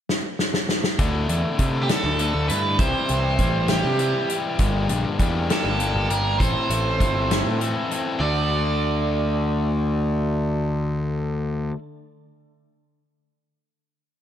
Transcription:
0.09 snare
0.39 snare
0.54 snare
0.69 snare
0.84 snare
0.99 D2 D3 A3 D4 E4, kick, closed hi-hat
1.29 E2 A3 D4 E4, closed hi-hat
1.58 C3 D3 A3 D4 E4, kick, closed hi-hat
1.83 G4
1.89 A3 D4 E4 A4, snare, closed hi-hat
2.04 D2
2.19 D3 A3 D4 E4, closed hi-hat
2.35 D2
2.49 G2 A3 D4 E4 B4, closed hi-hat
2.79 C2 C3 E3 G3 E4 G4 C5, kick, closed hi-hat
3.09 C2 G3 E4 G4, closed hi-hat
3.39 A1 E3 G3 E4 G4, kick, closed hi-hat
3.68 G3 E4 G4, snare, closed hi-hat
3.85 C3
3.99 E3 G3 E4 G4, closed hi-hat
4.29 G3 E4 G4, closed hi-hat
4.59 G1 G2 D3 G3 A#3 D4 G4, kick, closed hi-hat
4.89 A#1 G3 A#3 D4 G4, closed hi-hat
5.19 E2 G3 A#3 D4 G4, kick, closed hi-hat
5.49 G3 A#3 D4 G4 A4, snare, closed hi-hat
5.64 G1
5.79 G3 A#3 D4 G4, closed hi-hat
5.95 G1
6.09 G1 G3 A#3 D4 G4 A#4, closed hi-hat
6.39 A1 A2 E3 C4 E4 A4 C5, kick, closed hi-hat
6.69 A1 C4 E4 A4, closed hi-hat
7.00 G1 E3 C4 E4 A4, kick, closed hi-hat
7.30 C4 E4 A4, snare, closed hi-hat
7.46 A2
7.60 E3 C4 E4 A4, closed hi-hat
7.91 C4 E4 A4, closed hi-hat
8.20 D2 D3 A3 D4 D5
8.24 F#4

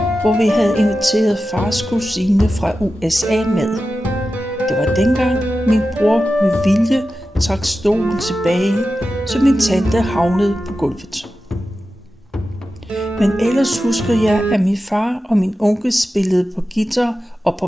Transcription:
Already playing: D2 F4 F5
0.20 riq, darbuka tek
0.34 E4, riq, darbuka ka
0.47 D4 D5, riq, darbuka ka
0.74 C4 C5, riq, darbuka tek, frame drum
1.02 riq
1.30 C5, riq, darbuka tek, frame drum
1.57 D2 B3 B4, riq, frame drum, darbuka dum
1.65 B3
1.72 B3
1.80 B3
1.85 B3, darbuka ka
1.96 B3
2.02 B3
2.39 D2, riq, frame drum, darbuka dum
2.67 riq, darbuka tek, frame drum
2.81 riq, darbuka ka
2.94 riq, darbuka ka
3.16 B3
3.22 A3 A4, riq, frame drum
3.50 riq
3.76 B3 B4, riq, darbuka tek, frame drum
4.03 A1 C4 C5, riq, darbuka dum, frame drum
4.32 B3 B4, darbuka ka
4.57 C4 C5
4.86 D2, riq, darbuka dum, frame drum
5.14 C4, riq, darbuka tek, frame drum
5.28 darbuka ka
5.35 A3
5.41 B3 B4, riq, darbuka ka
5.68 C4 C5, riq, darbuka tek, frame drum
5.95 D4 D5
6.25 riq, darbuka tek
6.53 D2, riq, darbuka dum, frame drum
6.80 riq, darbuka tek
6.95 darbuka ka
7.09 riq, darbuka tek
7.22 darbuka ka
7.35 D2, darbuka dum, frame drum
7.63 darbuka tek, frame drum
7.77 darbuka ka
7.91 F3 F4, darbuka ka
8.18 darbuka tek, frame drum
8.22 A4
8.47 B3 B4
8.54 B3
8.61 B3
8.68 B3
8.73 B3 C5, darbuka tek, frame drum
8.84 B3
9.01 D2 B3 B4, darbuka dum, frame drum
9.29 A3 A4, darbuka ka
9.57 G#4
9.84 D2 F3 F4, darbuka dum, frame drum
10.12 darbuka tek, frame drum
10.27 darbuka ka
10.40 darbuka ka
10.68 darbuka tek, frame drum
10.95 darbuka ka
11.23 darbuka tek, frame drum
11.51 D2, darbuka dum, frame drum
11.79 darbuka ka
12.34 D2, frame drum, darbuka dum
12.62 darbuka tek, frame drum
12.76 darbuka ka
12.89 A3 A4, darbuka ka
13.17 G#4, darbuka tek, frame drum
13.45 F3 F4
13.72 E3 E4, darbuka tek, frame drum
13.99 D2 F3 F4, darbuka dum, frame drum
14.27 G#3 G#4, darbuka ka

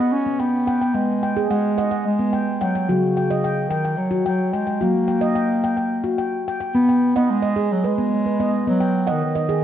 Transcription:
Already playing: B3 D#5
0.00 F#5
0.12 C#4
0.26 B3
0.40 B3 G5
0.67 F#5 G5
0.82 G5
0.94 G#3 B3
1.23 G5
1.37 G#4
1.50 G#3 F#5
1.78 D#5 F#5
1.91 F#5
2.06 G#3
2.19 B3
2.33 G5
2.61 F#3 F#5 G5
2.75 G5
2.89 C#3 F#3 F#4
3.17 G5
3.31 D#5
3.44 G5
3.69 D#3 G5
3.85 G5
3.97 F#3
4.11 F#4
4.26 F#3 G5
4.53 G#3 G5
4.67 G5
4.81 F#3 A#3 F#4
5.08 G5
5.21 D#5
5.35 G5
5.64 G5
5.77 G5
6.04 F#4
6.18 G5
6.48 G5
6.60 G5
6.75 B3
6.89 G5
7.16 B3 D#5 F#5
7.30 G#3
7.42 D#5
7.56 G#4
7.72 F#3
7.84 G#3 B4
7.98 B3
8.26 B4
8.40 B3 D#5
8.67 F#3 B3
8.80 G5
9.07 D#5 F#5
9.11 D#3
9.26 D#3
9.35 D#5
9.49 G#4

